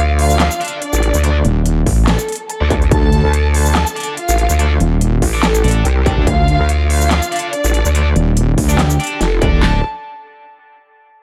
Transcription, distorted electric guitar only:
0.60 D4 A4 D5
1.23 D4 A4 D5
2.61 D4 A4 D5
3.96 D4 A4 D5
4.59 D4 A4 D5
5.33 D4 A4 D5
5.64 D4 A4 D5
6.06 D4 A4 D5
7.32 D4 A4 D5
7.95 D4 A4 D5
8.69 D4 A4 D5
9.00 D4 A4 D5
9.42 D4 A4 D5
9.62 D4 A4 D5

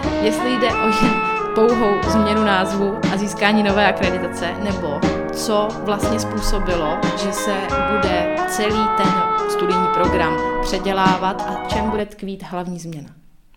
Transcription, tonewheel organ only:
0.03 D#3 F#3 A3 F#4
2.04 E3 A3 C#4 A4
4.03 F#3 A#3 A#4
5.03 D#3 G4
6.04 G#3 D#4 G#4 C5
8.02 F#3 A3 F#4
10.03 B3 F#4

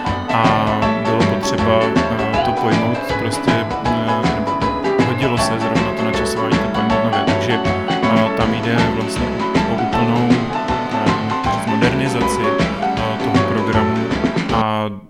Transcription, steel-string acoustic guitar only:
0.06 A3 C4 F#4 A4
0.30 C4 F#4 A4
0.44 D3 A3 C4 F#4 A4
0.67 C4 F#4 A4
0.82 A2 E3 G3 C#4 G4 A4
1.05 G3 C#4 G4 A4
1.19 A2 E3 G3 C#4 G4 A4
1.42 G3 C#4 G4 A4
1.57 G3 C#4 G4 A4
1.80 G3 C#4 G4 A4
1.95 A2 E3 G3 C#4 G4 A4
2.17 G3 C#4 G4 A4
2.32 E3 G#3 D4 E4 B4
2.55 D4 E4 B4
2.70 E3 G#3 D4 E4 B4
2.93 D4 E4 B4
3.08 G#3 D4 E4 B4
3.31 D4 E4 B4
3.46 E3 G#3 D4 E4 B4
3.69 D4 E4 B4
3.84 E3 G#3 D4 E4 B4
4.07 D4 E4 B4
4.22 E3 G#3 D4 E4 B4
4.46 D4 E4 B4
4.60 G#3 D4 E4 B4
4.83 D4 E4 B4
4.98 E3 G#3 D4 E4 B4
5.21 D4 E4 B4
5.36 A2 E3 G3 C#4 E4 A4
5.59 G3 C#4 E4 A4
5.74 A2 E3 G3 C#4 E4 A4
5.98 G3 C#4 E4 A4
6.13 G3 C#4 E4 A4
6.37 G3 C#4 E4 A4
6.52 A2 E3 G3 C#4 E4 A4
6.74 G3 C#4 E4 A4
6.90 A2 E3 G3 C#4 E4 A4
7.12 G3 C#4 E4 A4
7.27 A2 E3 G3 C#4 E4 A4
7.50 G3 C#4 E4 A4
7.65 G3 C#4 E4 A4
7.88 G3 C#4 E4 A4
8.03 A2 E3 G3 C#4 E4 A4
8.25 G3 C#4 E4 A4
8.41 A2 E3 G3 C#4 E4 A4
8.63 G3 C#4 E4 A4
8.78 A2 E3 G3 C#4 E4 A4
9.01 G3 C#4 E4 A4
9.16 G3 C#4 E4 A4
9.38 G3 C#4 E4 A4
9.54 A2 E3 G3 C#4 E4 A4
9.77 G3 C#4 E4 A4
9.92 D3 A3 C4 F#4 A4
10.15 C4 F#4 A4
10.30 D3 A3 C4 F#4 A4
10.53 C4 F#4 A4
10.68 A3 C4 F#4 A4
10.91 C4 F#4 A4
11.06 D3 A3 C4 F#4 A4
11.29 C4 F#4 A4
11.45 A2 E3 G3 C#4 G4 A4
11.68 G3 C#4 G4 A4
11.83 A2 E3 G3 C#4 G4 A4
12.05 G3 C#4 G4 A4
12.20 G3 C#4 G4 A4
12.44 G3 C#4 G4 A4
12.58 A2 E3 G3 C#4 G4 A4
12.82 G3 C#4 G4 A4
12.97 A2 E3 G3 C#4 G4 A4
13.20 G3 C#4 G4 A4
13.35 A2 E3 G3 C#4 G4 A4
13.57 G3 C#4 G4 A4
13.73 G3 C#4 G4 A4
13.96 G3 C#4 G4 A4
14.10 A2 E3 G3 C#4 G4 A4
14.34 G3 C#4 G4 A4
14.49 D3 A3 C4 F#4 A4

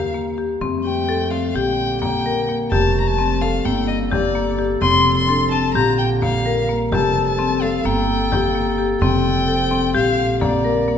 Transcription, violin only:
Already playing: F5
0.84 G5
1.31 F5
1.55 G5
2.01 G5
2.71 A5
3.00 A#5
3.07 A5
3.41 F5
3.65 G5
3.88 D#5
4.11 D5
4.82 C6
5.17 C6
5.51 A5
5.74 A#5
5.99 G5
6.22 F5
6.93 A5
7.27 A5
7.62 F5
7.86 G5
9.01 G5
9.95 F5
10.42 D5

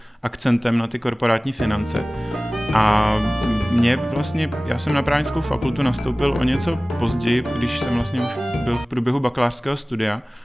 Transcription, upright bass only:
1.59 D#2
2.14 A#1
2.69 A#1
3.61 F2
4.15 F2
5.07 C2
5.61 A#1
6.53 F2
7.08 D#2
8.00 G2
8.54 C2

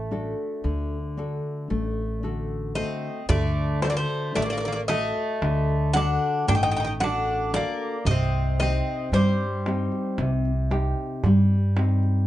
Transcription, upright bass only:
Already playing: A1
0.64 D2
1.70 A1
3.29 D2
4.36 A1
5.42 D2
6.48 A1
8.05 C2
9.12 G2
10.18 C2
11.24 G2

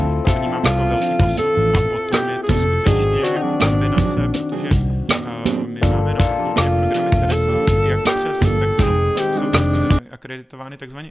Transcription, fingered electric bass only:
Already playing: D2
0.64 C2
1.20 A1
1.39 muted fingered electric bass stroke
1.57 A1
2.49 F1
2.87 G#1
3.62 G#1
4.17 A#1
4.72 C2
5.83 G1
6.58 F1
7.12 E1
7.68 G1
8.42 G1
8.79 F1
9.53 F1

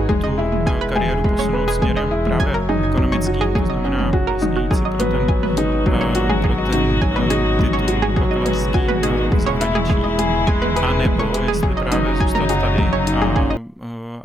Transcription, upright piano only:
Already playing: F#3 B3 D#4 F#4
0.09 G#3
0.38 E4
0.67 G#3
0.96 G#4
1.24 G#3
1.53 B4
1.82 G#3
2.11 E4
2.40 F#3
2.69 D#4
2.98 F#3
3.27 F#4
3.56 F#3
3.84 C#4
4.13 F#4
4.42 D#4
4.71 F#3
5.00 B3
5.29 F#3
5.58 D#4
5.86 F#3
6.15 F#4
6.44 F#3
6.73 D#4
7.02 F#3
7.30 D#4
7.59 F#3
7.88 F#4
8.17 F#3
8.46 B3
8.75 F#4
9.04 D#4
9.32 G#3
9.61 E4
9.90 G#3
10.19 G#4
10.47 G#3
10.76 B4
11.05 G#3
11.34 G#4
11.63 F#3
11.92 D#4
12.21 F#3
12.50 F#4
12.79 F#3
13.07 D#4
13.36 C#4

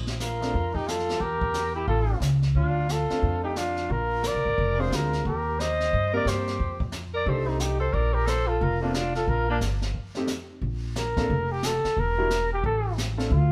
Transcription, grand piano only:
0.41 F3 A3 C4 D4
3.10 A3 C4 D4 F4
4.78 G#3 C4 D4 F4
6.13 A#3 C4 F4 G4
7.26 A3 D4 D#4 G4
8.82 A3 C4 D4 F4
10.16 F2 A3 C4 D#4 G4
11.17 A#3 C4 D4 F4 A4
12.18 G3 D4 E4 F#4 A#4
13.17 A3 C4 D4 F4 A4

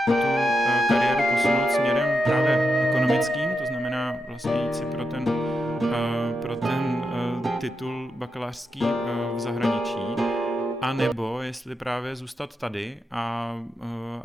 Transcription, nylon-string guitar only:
0.07 A#3 F4 G#4 A#4 C5 D5
0.89 A#3 F4 G4 G#4 C5 D5
1.44 A#3 F4 G4 G#4 C5 D5
2.25 C3 C4 D#4 A#4 D#5
3.08 C3 C4 D#4 A#4 F5
4.44 D#3 A#3 F4 G4 D5
5.26 D#3 A#3 F4 G4 D5
5.80 D#3 A#3 F4 G4 D5
6.61 F3 C4 G4 G#4 D#5
7.44 F3 C4 G4 G#4 G5
8.80 A#3 F4 G4 G#4 C5 D5
9.63 A#3 F4 G4 G#4 C5 D5
10.17 A#3 F4 G4 G#4 C5 D5
10.98 C3 C4 D#4 A#4 D5

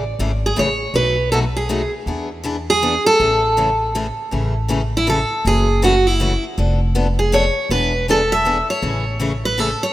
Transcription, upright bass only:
Already playing: A1
0.19 G#1
0.57 A1
0.94 B1
2.06 E2
3.20 A1
4.32 A1
5.45 F#1
6.58 F1
7.69 E1
8.82 A1

